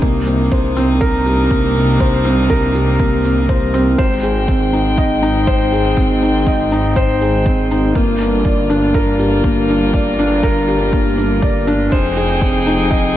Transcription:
0.02 3.96 C2 medium
0.02 3.95 C3 medium
0.02 3.95 G3 medium
0.02 0.26 A#3 medium
0.02 3.95 A#3 medium
0.02 3.95 D4 medium
0.02 3.95 D#4 medium
0.02 kick loud
0.27 0.41 C4 medium
0.27 shaker medium
0.52 0.75 C5 medium
0.52 kick medium
0.77 1.00 C4 loud
0.77 shaker medium
1.01 1.15 A#4 loud
1.01 kick loud
1.26 1.40 G4 medium
1.26 shaker medium
1.51 1.74 A#3 medium
1.51 kick loud
1.76 1.90 C4 medium
1.76 shaker medium
2.00 2.24 C5 medium
2.00 kick loud
2.25 2.49 C4 loud
2.25 shaker medium
2.50 2.64 A#4 loud
2.50 kick loud
2.75 2.89 G4 medium
2.75 shaker medium
3.00 3.23 A#3 medium
3.00 kick loud
3.24 3.39 C4 medium
3.24 shaker medium
3.49 3.73 C5 medium
3.49 kick loud
3.74 3.98 C4 loud
3.74 shaker medium
3.98 7.93 G#1 medium
3.98 7.92 G#3 medium
3.98 7.92 C4 medium
3.98 4.13 C5 loud
3.98 7.92 G5 medium
3.98 kick loud
4.23 4.38 G#4 medium
4.23 shaker medium
4.48 4.72 C4 medium
4.48 kick loud
4.73 4.87 D#4 medium
4.73 shaker medium
4.98 5.22 D#5 medium
4.98 kick loud
5.23 5.46 D#4 loud
5.23 shaker medium
5.47 5.62 C5 loud
5.47 kick loud
5.72 5.87 G#4 medium
5.72 shaker medium
5.97 6.21 C4 medium
5.97 kick loud
6.22 6.36 D#4 medium
6.22 shaker medium
6.47 6.71 D#5 medium
6.47 kick loud
6.72 6.95 D#4 loud
6.72 shaker medium
6.96 7.11 C5 loud
6.96 kick loud
7.21 7.35 G#4 medium
7.21 shaker medium
7.46 7.70 C4 medium
7.46 kick loud
7.71 7.85 D#4 medium
7.71 shaker medium
7.95 11.90 G1 medium
7.95 11.88 G3 medium
7.95 8.19 A#3 medium
7.95 11.88 A#3 medium
7.95 11.88 F4 medium
7.95 kick loud
8.20 8.34 D4 medium
8.20 shaker medium
8.45 8.69 D5 medium
8.45 kick loud
8.70 8.93 D4 loud
8.70 shaker medium
8.94 9.09 A#4 medium
8.94 kick loud
9.19 9.34 G4 medium
9.19 shaker medium
9.44 9.68 A#3 medium
9.44 kick loud
9.69 9.83 D4 medium
9.69 shaker medium
9.94 10.18 D5 medium
9.94 kick loud
10.19 10.42 D4 loud
10.19 shaker medium
10.43 10.58 A#4 loud
10.43 kick loud
10.68 10.82 G4 medium
10.68 shaker medium
10.93 11.17 A#3 medium
10.93 kick loud
11.18 11.32 D4 medium
11.18 shaker medium
11.42 11.66 D5 medium
11.42 kick loud
11.67 11.91 D4 loud
11.67 shaker medium
11.92 13.16 F1 medium
11.92 13.16 F3 medium
11.92 13.16 C4 medium
11.92 13.16 D#4 medium
11.92 13.16 G#4 loud
11.92 12.06 C5 loud
11.92 13.16 G5 medium
11.92 kick loud
12.17 12.31 G#4 medium
12.17 shaker medium
12.42 12.65 C4 medium
12.42 kick loud
12.67 12.81 D#4 medium
12.67 shaker medium
12.91 13.15 D#5 medium
12.91 kick loud

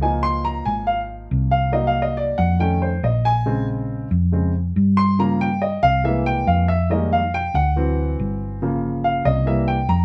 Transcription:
0.00 0.61 C#2 medium
0.00 1.70 F3 medium
0.00 1.70 A#3 soft
0.00 1.71 D#4 medium
0.00 0.23 G#5 medium
0.23 0.44 C6 loud
0.45 0.66 A#5 medium
0.65 1.27 G#1 medium
0.65 0.87 G#5 medium
0.87 1.00 F5 medium
1.31 2.33 C2 medium
1.51 1.73 F5 medium
1.72 2.55 F#3 medium
1.72 2.55 A#3 soft
1.72 2.56 D#4 medium
1.72 1.88 D#5 medium
1.87 2.02 F5 medium
2.02 2.17 D#5 medium
2.17 2.38 D5 medium
2.38 2.99 F2 medium
2.38 2.59 F#5 medium
2.59 2.88 D#3 soft
2.59 2.89 A3 soft
2.59 2.89 C#4 medium
2.59 2.81 G5 medium
2.82 3.03 C5 medium
3.03 4.05 A#1 medium
3.03 3.25 D#5 medium
3.25 3.65 G#5 medium
3.46 4.07 C#3 medium
3.46 4.07 G#3 soft
3.46 4.08 C4 medium
4.11 4.71 F2 medium
4.32 4.52 C#3 soft
4.32 4.52 G#3 soft
4.32 4.52 C4 medium
4.76 5.77 G2 medium
4.97 5.18 C6 loud
5.19 5.47 C#3 medium
5.19 5.47 F3 soft
5.19 5.48 A#3 medium
5.19 5.40 A#5 medium
5.41 5.61 G5 medium
5.62 5.82 D#5 medium
5.83 6.43 C2 medium
5.83 6.04 F5 loud
6.04 6.65 E3 medium
6.04 6.65 G#3 soft
6.04 6.66 A#3 medium
6.04 6.25 E5 medium
6.26 6.47 G5 medium
6.47 7.48 F2 medium
6.47 6.68 F5 medium
6.68 6.89 E5 medium
6.90 7.18 D#3 medium
6.90 7.19 G3 soft
6.90 7.19 G#3 soft
6.90 7.19 A#3 medium
6.90 7.11 D#5 medium
7.13 7.33 F5 medium
7.34 7.54 G5 loud
7.54 8.15 D2 medium
7.54 8.15 F#5 medium
7.76 8.58 E3 medium
7.76 8.58 F#3 soft
7.76 8.58 C4 medium
8.19 9.20 G1 medium
8.62 9.43 C#3 medium
8.62 9.44 F3 medium
8.62 9.44 A#3 medium
9.04 9.25 F5 medium
9.25 9.86 C2 medium
9.25 9.46 D#5 medium
9.46 9.75 E3 medium
9.46 9.76 G3 soft
9.46 9.76 A#3 medium
9.46 9.68 E5 medium
9.68 9.89 G5 medium
9.89 10.04 F2 medium
9.89 10.04 A#5 medium

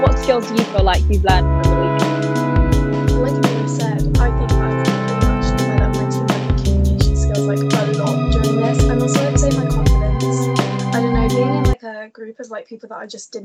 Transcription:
0.00 0.90 E3 medium
0.00 0.90 C4 medium
0.00 0.90 A4 loud
0.07 kick loud
0.22 closed hi-hat medium
0.22 shaker medium
0.42 snare soft
0.42 shaker soft
0.57 snare loud
0.57 closed hi-hat medium
0.57 shaker medium
0.78 kick medium
0.94 1.22 D2 loud
0.94 closed hi-hat medium
0.94 shaker soft
1.13 shaker medium
1.29 1.57 C#2 loud
1.29 1.65 C#3 medium
1.29 3.75 G#3 medium
1.29 3.75 E4 medium
1.29 3.75 B4 medium
1.29 kick loud
1.29 closed hi-hat loud
1.29 shaker medium
1.64 2.71 C#3 medium
1.64 kick medium
1.64 closed hi-hat medium
1.64 shaker soft
1.99 4.15 D#4 medium
1.99 snare loud
1.99 closed hi-hat loud
1.99 shaker medium
2.22 closed hi-hat medium
2.35 4.14 B3 medium
2.35 closed hi-hat medium
2.35 shaker medium
2.56 2.69 B1 medium
2.56 kick medium
2.72 3.08 C#3 medium
2.72 kick medium
2.72 closed hi-hat medium
2.72 shaker medium
2.93 snare soft
3.08 4.16 C#3 medium
3.08 kick medium
3.08 closed hi-hat medium
3.08 shaker medium
3.28 shaker soft
3.43 snare loud
3.43 closed hi-hat medium
3.43 shaker medium
3.79 4.15 D#3 medium
3.79 closed hi-hat medium
3.79 shaker soft
3.99 4.12 E1 medium
3.99 shaker medium
4.14 4.43 A1 loud
4.14 4.49 C3 medium
4.14 6.61 E3 medium
4.14 6.61 C4 medium
4.14 6.61 A4 medium
4.14 kick loud
4.14 closed hi-hat loud
4.14 shaker medium
4.49 5.57 C3 medium
4.49 kick loud
4.49 closed hi-hat medium
4.49 shaker soft
4.85 6.65 G3 medium
4.85 snare loud
4.85 closed hi-hat loud
4.85 shaker medium
5.08 closed hi-hat medium
5.21 7.01 B3 medium
5.21 kick loud
5.21 closed hi-hat medium
5.21 shaker medium
5.42 5.54 G1 medium
5.58 5.92 C3 medium
5.58 closed hi-hat medium
5.58 shaker medium
5.78 kick loud
5.93 7.01 C3 medium
5.93 closed hi-hat medium
5.93 shaker medium
6.14 shaker medium
6.28 snare loud
6.28 closed hi-hat medium
6.28 shaker medium
6.50 kick medium
6.65 6.93 D2 loud
6.65 7.02 G3 medium
6.65 closed hi-hat medium
6.65 shaker medium
6.85 shaker medium
7.00 7.29 C#2 loud
7.00 7.36 C#3 medium
7.00 11.73 B3 medium
7.00 9.83 E5 medium
7.00 9.83 D#6 loud
7.00 kick loud
7.00 closed hi-hat loud
7.00 shaker medium
7.35 8.42 C#3 medium
7.35 closed hi-hat medium
7.35 shaker soft
7.57 shaker medium
7.70 9.49 D#3 medium
7.70 snare loud
7.70 closed hi-hat loud
7.70 shaker medium
7.94 closed hi-hat medium
8.06 9.86 B3 medium
8.06 closed hi-hat medium
8.06 shaker medium
8.28 8.40 B1 medium
8.43 8.79 C#3 medium
8.43 closed hi-hat medium
8.43 shaker medium
8.64 snare soft
8.79 9.87 C#3 medium
8.79 kick medium
8.79 closed hi-hat medium
8.79 shaker medium
9.00 shaker medium
9.14 snare loud
9.14 closed hi-hat medium
9.14 shaker medium
9.35 kick medium
9.50 9.86 D#3 medium
9.50 closed hi-hat medium
9.50 shaker medium
9.70 9.83 E1 medium
9.70 shaker medium
9.85 10.14 A1 loud
9.85 10.20 C3 medium
9.85 11.73 G5 medium
9.85 11.73 C6 medium
9.85 kick loud
9.85 closed hi-hat loud
9.85 shaker medium
10.20 11.28 C3 medium
10.20 closed hi-hat medium
10.20 shaker medium
10.42 shaker medium
10.56 11.73 G3 medium
10.56 snare loud
10.56 closed hi-hat loud
10.56 shaker medium
10.79 closed hi-hat medium
10.93 11.73 B3 medium
10.93 closed hi-hat medium
10.93 shaker medium
11.14 11.26 G1 medium
11.29 11.64 C3 medium
11.29 closed hi-hat medium
11.29 shaker medium
11.65 11.73 C3 medium
11.65 kick medium
11.65 closed hi-hat medium
11.65 shaker medium

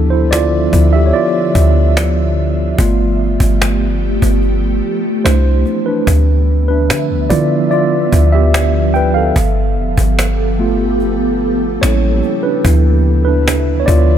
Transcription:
0.00 0.69 D2 loud
0.00 2.75 D3 medium
0.00 0.72 F3 medium
0.00 5.21 F3 medium
0.00 0.72 B3 medium
0.00 2.75 B3 medium
0.00 2.81 D4 medium
0.00 0.11 E4 medium
0.00 0.13 A4 medium
0.00 2.75 E5 medium
0.10 0.31 E4 medium
0.10 0.30 C5 medium
0.31 0.90 F4 medium
0.31 0.95 D5 loud
0.31 cajon slap loud
0.73 1.12 D2 loud
0.73 1.10 F3 soft
0.73 1.10 B3 soft
0.73 1.11 E4 medium
0.73 cajon bass medium
0.93 1.07 G4 medium
0.93 1.07 E5 medium
1.06 1.14 C#5 medium
1.13 2.79 F4 medium
1.13 5.21 D5 medium
1.55 2.75 D2 loud
1.55 cajon bass medium
1.97 cajon slap loud
2.78 3.38 G1 loud
2.78 3.98 A3 medium
2.78 6.04 A3 medium
2.78 5.23 B3 medium
2.78 3.98 B3 medium
2.78 3.98 F4 medium
2.78 6.04 G4 medium
2.78 cajon bass loud
3.40 4.19 G1 loud
3.40 cajon bass medium
3.62 cajon slap loud
4.22 4.81 G1 medium
4.22 cajon bass medium
4.43 cajon slap soft
5.25 5.65 C2 loud
5.25 6.03 A3 medium
5.25 5.87 D4 medium
5.25 5.83 E4 medium
5.25 5.88 C5 medium
5.25 cajon slap loud
5.66 cajon slap soft
5.86 6.66 D4 medium
5.86 6.67 B4 medium
6.07 6.91 D2 loud
6.07 9.33 D3 medium
6.07 11.79 F3 medium
6.07 9.33 B3 medium
6.07 9.33 E5 medium
6.07 cajon bass loud
6.68 7.27 D4 medium
6.68 7.32 B4 medium
6.90 7.12 D3 loud
6.90 cajon slap loud
7.10 7.30 D2 loud
7.30 8.09 D3 loud
7.30 7.85 F3 medium
7.30 7.85 B3 medium
7.30 7.86 E4 medium
7.30 7.69 F4 medium
7.30 7.70 D5 medium
7.30 cajon bass medium
7.71 8.30 F4 medium
7.71 8.29 D5 medium
7.71 cajon slap soft
8.13 9.32 D2 loud
8.13 cajon bass medium
8.32 8.92 G4 medium
8.32 8.96 E5 medium
8.54 cajon slap loud
8.94 9.15 B4 medium
8.94 9.16 G5 loud
8.94 cajon slap soft
9.14 9.94 A4 medium
9.14 9.93 F5 medium
9.36 9.79 G1 loud
9.36 11.80 B3 medium
9.36 11.80 G4 medium
9.36 12.61 A4 medium
9.36 cajon bass loud
9.77 9.97 F1 loud
9.98 11.79 G1 loud
9.98 cajon bass medium
10.19 cajon slap loud
10.59 11.14 A3 medium
10.59 11.14 B3 medium
10.59 11.15 F4 medium
11.00 cajon slap soft
11.81 12.22 A1 loud
11.81 12.61 G3 medium
11.81 12.61 A#3 medium
11.81 12.61 C#4 medium
11.81 12.41 E4 medium
11.81 12.40 C#5 medium
11.81 cajon slap loud
12.23 cajon slap soft
12.43 13.23 D4 medium
12.43 13.23 B4 medium
12.64 13.84 D2 loud
12.64 14.18 D3 medium
12.64 14.18 F3 medium
12.64 13.19 F3 medium
12.64 14.18 B3 medium
12.64 13.20 B3 medium
12.64 13.20 E4 medium
12.64 14.18 E5 medium
12.64 cajon bass loud
13.25 13.78 D4 medium
13.25 13.76 B4 medium
13.48 cajon slap loud
13.80 13.87 C#5 medium
13.86 14.18 D2 loud
13.86 14.18 F4 medium
13.86 14.18 D5 medium
13.86 cajon bass medium

